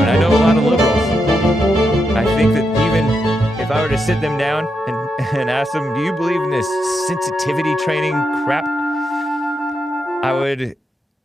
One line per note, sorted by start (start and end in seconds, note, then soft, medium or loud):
0.00 0.26 F#5 soft
0.05 0.08 A#3 medium
0.12 0.20 F#1 soft
0.12 0.19 F#2 medium
0.12 0.19 G3 medium
0.12 0.20 A#4 medium
0.12 0.19 C#5 medium
0.29 0.35 D2 medium
0.29 0.36 D2 medium
0.29 0.61 A3 medium
0.29 0.45 A4 medium
0.29 0.44 D5 medium
0.29 2.25 F5 medium
0.44 0.51 D2 medium
0.44 0.52 D2 soft
0.44 0.53 A4 soft
0.44 0.52 D5 soft
0.61 0.77 B3 medium
0.77 0.84 D2 medium
0.77 1.02 A3 medium
0.77 0.94 A4 medium
0.77 0.93 D5 medium
0.94 1.01 D2 medium
0.94 1.01 D2 soft
0.94 1.02 A4 soft
0.94 1.02 D5 soft
1.04 1.07 G3 medium
1.10 1.17 D2 soft
1.10 1.26 F3 medium
1.10 1.17 A4 soft
1.10 1.18 D5 soft
1.27 1.33 D2 medium
1.27 1.34 E3 medium
1.27 1.40 A4 medium
1.27 1.42 D5 medium
1.41 1.49 D2 soft
1.41 1.50 D2 medium
1.41 1.50 F3 medium
1.41 1.48 A4 soft
1.41 1.50 D5 soft
1.58 1.66 D2 medium
1.58 1.67 D2 soft
1.58 1.75 G3 medium
1.58 1.66 A4 medium
1.58 1.66 D5 soft
1.75 1.82 D2 medium
1.75 1.83 D2 medium
1.75 1.92 A3 medium
1.75 1.90 A4 medium
1.75 1.91 D5 medium
1.91 1.99 D2 soft
1.91 2.00 F3 medium
1.91 1.98 A4 soft
1.91 1.99 D5 soft
2.07 2.15 D2 soft
2.07 2.16 D2 soft
2.07 2.25 G3 medium
2.07 2.14 A4 soft
2.07 2.16 D5 soft
2.23 2.32 A1 medium
2.23 2.31 A2 medium
2.23 3.75 A3 medium
2.23 2.40 A4 medium
2.23 2.40 C#5 soft
2.23 2.71 E5 soft
2.41 2.49 A1 soft
2.41 2.48 A2 soft
2.41 2.48 A4 soft
2.41 2.48 C#5 soft
2.75 2.82 A1 soft
2.75 2.82 A2 soft
2.75 2.90 A4 medium
2.75 2.90 C#5 soft
2.75 3.06 A5 soft
2.91 2.98 A1 soft
2.91 2.98 A2 soft
2.91 2.98 A4 soft
2.91 2.98 C#5 soft
3.07 3.15 A1 soft
3.07 3.15 A2 soft
3.07 3.14 A4 soft
3.07 3.14 C#5 soft
3.07 3.25 B5 soft
3.24 3.31 A1 soft
3.24 3.31 A2 soft
3.24 3.40 A4 soft
3.24 3.40 C#5 soft
3.24 3.32 A5 soft
3.41 3.48 A1 soft
3.41 3.48 A2 soft
3.41 3.48 A4 soft
3.41 3.48 C#5 soft
3.51 3.59 G5 soft
3.57 3.64 A1 soft
3.57 3.64 A2 soft
3.57 3.64 A4 soft
3.57 3.64 C#5 soft
3.57 3.75 F#5 soft
3.74 3.81 A1 soft
3.74 3.81 A2 soft
3.74 3.89 A4 soft
3.74 3.90 C#5 soft
3.74 3.81 E5 soft
3.90 3.97 A1 soft
3.90 3.97 A2 soft
3.90 3.97 A4 soft
3.90 3.98 C#5 soft
3.90 4.07 F#5 soft
4.07 4.14 A1 soft
4.07 4.13 A2 soft
4.07 4.16 A4 soft
4.07 4.14 C#5 soft
4.07 4.24 G5 soft
4.24 4.67 A4 soft
4.24 4.40 C#5 soft
4.24 4.39 A5 soft
4.40 4.56 C#5 soft
4.40 4.54 A5 soft
4.55 4.73 C#5 soft
4.55 4.71 A5 soft
4.72 5.16 A4 soft
4.72 4.90 C#5 soft
4.72 4.87 A5 soft
4.87 5.05 C#5 soft
4.87 5.03 A5 soft
5.04 5.22 C#5 soft
5.04 5.20 A5 soft
5.20 5.65 A4 soft
5.20 5.37 C#5 soft
5.20 5.37 A5 soft
5.38 5.54 C#5 soft
5.38 5.53 A5 soft
5.54 5.71 C#5 soft
5.54 5.68 A5 soft
5.68 6.14 A4 soft
5.68 5.87 C#5 soft
5.68 5.85 A5 soft
5.86 6.04 C#5 soft
5.86 6.02 A5 soft
6.02 6.20 C#5 soft
6.02 6.17 A5 soft
6.18 6.63 F#4 soft
6.18 6.34 A#5 soft
6.22 6.37 C#5 soft
6.35 6.49 A#5 soft
6.39 6.52 C#5 soft
6.50 6.68 C#5 soft
6.50 6.66 A#5 soft
6.66 7.10 F#4 medium
6.66 6.84 C#5 soft
6.66 6.82 A#5 soft
6.82 7.00 C#5 soft
6.82 6.98 A#5 soft
6.99 7.16 C#5 soft
6.99 7.15 A#5 soft
7.15 7.59 F#4 soft
7.15 7.31 C#5 soft
7.15 7.29 A#5 soft
7.30 7.48 C#5 soft
7.30 7.47 A#5 soft
7.47 7.62 C#5 soft
7.47 7.62 A#5 soft
7.62 8.07 F#4 soft
7.62 7.79 C#5 medium
7.62 7.79 A#5 medium
7.79 7.96 C#5 soft
7.79 7.94 A#5 soft
7.95 8.11 C#5 soft
7.95 8.11 A#5 soft
8.11 8.55 D4 medium
8.11 8.28 F5 soft
8.11 8.26 A5 medium
8.27 8.43 F5 soft
8.27 8.42 A5 soft
8.43 8.60 F5 soft
8.43 8.60 A5 soft
8.61 9.03 D4 medium
8.61 8.77 F5 soft
8.61 8.76 A5 soft
8.77 8.94 F5 soft
8.77 8.91 A5 soft
8.92 9.10 F5 soft
8.92 9.08 A5 soft
9.09 9.53 D4 medium
9.09 9.26 F5 soft
9.09 9.23 A5 soft
9.24 9.41 F5 soft
9.24 9.39 A5 soft
9.40 9.58 F5 soft
9.40 9.55 A5 soft
9.55 10.01 D4 soft
9.55 9.74 F5 soft
9.55 9.72 A5 soft
9.73 9.91 F5 soft
9.73 9.89 A5 soft
9.90 10.08 F5 soft
9.90 10.04 A5 soft
10.05 10.43 F4 soft
10.05 10.24 F5 soft
10.05 10.20 A5 soft
10.20 10.40 F5 soft
10.20 10.38 A5 soft
10.39 10.43 A5 soft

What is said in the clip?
and I know a lot of liberals. I think that even if I were to sit them down and, and ask them, do you believe in this sensitivity training crap? I would,